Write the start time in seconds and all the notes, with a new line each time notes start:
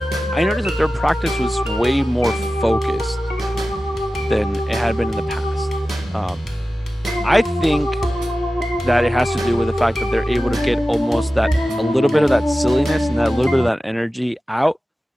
Already playing: D2 C5
0.11 snare, hi-hat pedal, ride
0.51 D5, ride
0.65 A#1 A4 A#4, ride
1.08 ride
1.25 G4, snare, hi-hat pedal, ride
1.66 A#4, ride
1.83 D2 G#4, ride
2.22 G4, snare, ride
2.42 hi-hat pedal
2.81 ride
2.98 A#1 A#4, ride
3.30 F#4
3.38 G4, snare, ride
3.57 snare, hi-hat pedal, ride
3.76 D2
3.96 G#1, ride
4.15 D2 G4, ride
4.54 ride
4.73 snare, hi-hat pedal, ride
5.12 D#2, ride
5.30 D2, ride
5.71 ride
5.89 snare, hi-hat pedal, ride
6.07 F2
6.26 D#2, ride
6.46 A1, ride
6.86 ride
7.05 F4, snare, hi-hat pedal, ride
7.45 F2, ride
7.62 A#1 G4, ride
8.02 F4, kick, ride
8.21 hi-hat pedal
8.62 F4, ride
8.79 F1, ride
9.19 G4, ride
9.37 snare, hi-hat pedal, ride
9.78 A4, ride
9.95 A1 G4, ride
10.35 C4, ride
10.53 D4, snare, hi-hat pedal, ride
10.93 A1, ride
11.11 C#2 E4, ride
11.44 D#4
11.51 E4, kick, ride
11.69 A2, hi-hat pedal
12.09 D4, ride
12.26 D2, ride
12.68 snare, ride
12.85 D4, snare, hi-hat pedal, ride
13.25 C4, ride
13.43 F2 F4, ride